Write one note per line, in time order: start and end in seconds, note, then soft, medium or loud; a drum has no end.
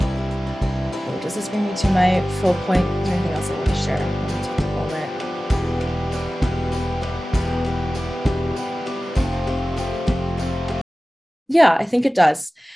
0.00 0.52 C2 medium
0.00 0.16 C3 medium
0.00 0.17 E3 medium
0.00 0.17 G3 medium
0.00 0.93 C4 medium
0.00 0.16 D4 medium
0.00 0.14 E4 loud
0.00 kick loud
0.00 closed hi-hat medium
0.16 0.47 G3 soft
0.16 0.46 D4 medium
0.16 0.45 E4 medium
0.31 closed hi-hat medium
0.47 0.61 G3 soft
0.47 0.62 D4 soft
0.47 0.62 E4 medium
0.61 0.88 C2 medium
0.61 0.92 E3 medium
0.61 0.92 G3 medium
0.61 0.92 D4 medium
0.61 0.93 E4 medium
0.61 kick medium
0.61 closed hi-hat medium
0.92 1.08 C3 medium
0.92 1.08 E3 medium
0.92 1.08 G3 medium
0.92 1.83 C4 medium
0.92 1.08 D4 loud
0.92 1.06 E4 loud
0.97 1.85 C3 medium
1.09 1.37 G3 soft
1.09 1.36 D4 medium
1.37 1.53 G3 soft
1.37 1.53 D4 medium
1.37 1.53 E4 medium
1.53 1.84 E3 medium
1.53 1.83 G3 medium
1.53 1.85 D4 medium
1.53 1.84 E4 medium
1.83 2.60 G1 loud
1.83 2.15 G2 medium
1.83 2.15 D3 medium
1.83 2.15 F3 medium
1.83 2.15 G3 loud
1.83 2.14 B3 medium
1.83 5.47 D4 medium
1.83 5.47 F4 medium
1.83 2.14 G4 loud
1.83 5.48 G4 medium
1.83 5.47 B4 medium
1.83 kick loud
1.83 crash loud
1.83 tambourine medium
2.00 tambourine soft
2.14 2.44 F3 medium
2.14 2.44 G3 medium
2.14 2.45 B3 medium
2.14 2.46 G4 medium
2.14 ride medium
2.45 2.75 F3 medium
2.45 2.74 G3 medium
2.45 2.74 B3 medium
2.45 2.74 G4 medium
2.45 ride medium
2.45 tambourine medium
2.61 tambourine soft
2.75 3.52 G1 loud
2.75 3.07 G2 medium
2.75 3.07 D3 medium
2.75 3.05 F3 medium
2.75 3.05 G3 medium
2.75 3.06 B3 medium
2.75 3.06 G4 medium
2.75 kick medium
2.75 snare loud
2.75 ride loud
2.75 tambourine soft
3.05 3.37 F3 medium
3.05 3.37 G3 medium
3.05 3.36 B3 medium
3.05 3.36 G4 medium
3.05 ride medium
3.05 tambourine medium
3.36 3.68 F3 soft
3.36 3.68 G3 medium
3.36 3.68 B3 medium
3.36 3.68 G4 medium
3.36 ride medium
3.66 4.43 G1 loud
3.66 3.99 G2 medium
3.66 3.99 D3 loud
3.66 3.99 F3 medium
3.66 3.99 G3 loud
3.66 3.98 B3 medium
3.66 3.99 G4 medium
3.66 kick loud
3.66 ride loud
3.66 tambourine medium
3.83 tambourine soft
3.97 4.28 G3 medium
3.97 4.29 B3 medium
3.97 4.29 G4 medium
3.97 ride medium
4.01 4.28 F3 soft
4.28 4.60 F3 medium
4.28 4.59 G3 medium
4.28 4.59 B3 medium
4.28 4.59 G4 medium
4.28 ride medium
4.28 tambourine loud
4.45 tambourine soft
4.58 4.84 G1 loud
4.58 4.91 G2 medium
4.58 4.91 D3 medium
4.58 4.88 F3 medium
4.58 4.88 G3 medium
4.58 4.89 B3 medium
4.58 4.89 G4 medium
4.58 kick medium
4.58 snare loud
4.58 ride loud
4.58 tambourine soft
4.89 5.20 F3 medium
4.89 5.20 G3 medium
4.89 5.19 B3 medium
4.89 5.18 G4 medium
4.89 ride medium
4.89 tambourine medium
5.20 5.50 F3 medium
5.20 5.49 G3 soft
5.20 5.50 B3 medium
5.20 5.50 G4 medium
5.20 ride medium
5.50 6.26 E1 medium
5.50 5.81 E2 medium
5.50 5.81 B2 loud
5.50 5.81 E3 loud
5.50 5.80 G3 medium
5.50 5.80 B3 loud
5.50 9.14 B3 medium
5.50 9.13 E4 medium
5.50 5.79 G4 loud
5.50 9.14 G4 medium
5.50 9.14 B4 medium
5.50 kick loud
5.50 ride loud
5.50 tambourine medium
5.80 6.11 E3 medium
5.80 6.12 G3 medium
5.80 6.12 B3 medium
5.80 6.12 G4 medium
5.80 ride medium
6.12 6.42 E3 medium
6.12 6.42 G3 medium
6.12 6.41 B3 medium
6.12 6.42 G4 medium
6.12 ride medium
6.12 tambourine medium
6.42 7.18 E1 medium
6.42 6.74 E2 medium
6.42 6.74 B2 medium
6.42 6.70 E3 medium
6.42 6.71 G3 medium
6.42 6.73 B3 medium
6.42 6.73 G4 medium
6.42 kick medium
6.42 snare loud
6.42 ride medium
6.42 tambourine soft
6.72 7.02 E3 medium
6.72 7.01 G3 medium
6.72 7.01 B3 medium
6.72 7.00 G4 medium
6.72 ride medium
6.72 tambourine medium
7.01 7.33 E3 medium
7.01 7.34 G3 medium
7.01 7.33 B3 medium
7.01 7.33 G4 medium
7.01 ride medium
7.33 8.09 E1 medium
7.33 7.65 E2 medium
7.33 7.65 B2 medium
7.33 7.65 E3 medium
7.33 7.65 G3 loud
7.33 7.65 B3 loud
7.33 7.65 G4 loud
7.33 kick loud
7.33 ride loud
7.33 tambourine medium
7.65 7.94 E3 medium
7.65 7.94 G3 medium
7.65 7.95 B3 medium
7.65 7.96 G4 medium
7.65 ride medium
7.95 8.25 E3 medium
7.95 8.25 G3 medium
7.95 8.25 B3 medium
7.95 8.25 G4 medium
7.95 ride medium
7.95 tambourine medium
8.25 8.51 E1 medium
8.25 8.57 E2 medium
8.25 8.57 B2 medium
8.25 8.55 E3 medium
8.25 8.56 G3 medium
8.25 8.56 B3 medium
8.25 8.57 G4 medium
8.25 kick medium
8.25 snare loud
8.25 ride medium
8.56 8.86 E3 medium
8.56 8.86 G3 medium
8.56 8.85 B3 medium
8.56 8.85 G4 medium
8.56 ride medium
8.56 tambourine loud
8.86 9.15 E3 soft
8.86 9.16 G3 soft
8.86 9.16 B3 medium
8.86 9.16 G4 medium
8.86 ride medium
8.86 tambourine soft
9.03 tambourine soft
9.15 9.92 F1 medium
9.15 10.81 F2 loud
9.15 9.78 C3 loud
9.15 9.47 F3 medium
9.15 9.47 A3 medium
9.15 9.47 C4 medium
9.15 10.81 C4 medium
9.15 10.81 F4 medium
9.15 9.47 F4 loud
9.15 9.46 G4 medium
9.15 10.81 G4 medium
9.15 10.81 A4 medium
9.15 kick loud
9.15 tambourine loud
9.15 crash loud
9.33 tambourine soft
9.47 9.77 F3 medium
9.47 9.75 A3 medium
9.47 9.77 C4 medium
9.47 9.80 F4 medium
9.47 9.77 G4 medium
9.47 ride medium
9.76 10.07 F3 medium
9.76 10.07 A3 medium
9.76 10.06 C4 medium
9.76 10.07 F4 medium
9.76 10.05 G4 medium
9.76 ride medium
9.76 tambourine loud
9.94 tambourine soft
10.07 10.81 F1 loud
10.07 10.36 F3 medium
10.07 10.38 A3 medium
10.07 10.38 C4 medium
10.07 10.41 F4 medium
10.07 10.38 G4 medium
10.07 kick medium
10.07 snare medium
10.07 ride loud
10.07 tambourine soft
10.37 10.69 F3 medium
10.37 10.69 A3 medium
10.37 10.69 C4 medium
10.37 10.68 G4 medium
10.37 ride medium
10.37 tambourine loud
10.42 10.69 F4 medium
10.68 10.81 A3 soft
10.68 10.81 C4 medium
10.68 10.81 F4 medium
10.68 10.81 G4 medium
10.68 ride medium
10.72 10.81 F3 medium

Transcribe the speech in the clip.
oh, does this bring me to my full point? Is there anything else I want to share? Let me take a moment. Yeah, I think it does.